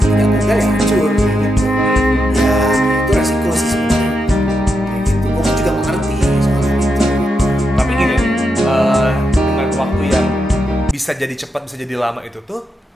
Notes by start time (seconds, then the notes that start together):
Already playing: G#3 D#6
0.00 G#1 G#2 D#3 G#3 D#4 G#4 D#5 C6, kick, shaker
0.04 C4 G#4
0.39 G#3 C4 D#4 G#4, shaker
0.60 G#3 C4 D#4 G#4, shaker
0.78 G#2 D#3 G#3 C4 D#4 G#4, snare, shaker
0.99 G#3 C4 D#4 G#4
1.18 G#1 G#3 C4 D#4, kick, shaker
1.23 G#4
1.38 G#3 C4 D#4 G#4
1.57 C4, kick, shaker
1.77 G#3 C4 D#4 G#4
1.96 C2, kick, shaker
2.15 G#3 C4 D#4 G#4
2.35 G#2 D#3 G#3 C4 D#4 G#4, snare, shaker
2.74 C#2 G#3 C4 D#4 G#4, shaker
3.13 D#2 D#3 A#3 D#4 G4 A#5, kick, shaker
3.52 D#3 A#3 D#4, shaker
3.56 G4
3.71 F2 D#4 G4
3.75 A#3
3.90 D#2 D#3 A#3 D#4 G4, snare, shaker
4.09 A#3 D#4 G4
4.28 C2 D#3 G3 A#3 D#4 G4, kick, shaker
4.48 A#3 D#4 G4, snare
4.67 A#1, kick, shaker
4.86 A#3 D#4 G4
5.06 G1, kick, shaker
5.26 A#3 D#4 G4
5.44 D#3 A#3 D#4 G4, snare, shaker
5.82 C2 D#3 G#3 A#3 D#4 G4, shaker
6.02 A#3 D#4 G4, shaker
6.21 C#2 C#3 F3 G#3 C#4 F4 F5 G#5 C#6, kick, shaker
6.61 F3 G#3 C#4 F4, shaker
6.79 G#3 C#4 F4, shaker
6.99 C#3 F3 G#3 C#4 F4, snare, shaker
7.20 G#3 C#4 F4
7.39 C#2 F3 G#3 C#4 F4, kick, shaker
7.59 G#3 C#4 F4, shaker
7.78 C4, kick, shaker
7.98 G#3 C#4 F4
8.17 F2 A#3, kick, shaker
8.37 G#3 C#4 F4, shaker
8.56 C#3 F3 G#3 C#4 F4, snare, shaker
8.94 C#2 F3 G#3 C#4, shaker
8.98 F4
9.33 D#2 D#3 G3 A#3 D#4 G4 D#5 A#5 D#6, kick, shaker
9.72 D#3 A#3 D#4 G4, shaker
9.92 F2 A#3 D#4 G4
10.10 D#2 D#3 A#3 D#4 G4, snare, shaker
10.29 A#3 D#4 G4
10.49 C2 D#3 A#3 D#4 G4, kick, shaker
10.68 A#3 D#4 G4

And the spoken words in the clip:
Ketika gagal ya hancur kayak gitu Mhm. ya, ya itu resiko sih sebenarnya kayak gitu gue pun juga mengerti soal hal itu gitu Tapi gini nih, eh, dengan waktu yang bisa jadi cepat bisa jadi lama itu tuh,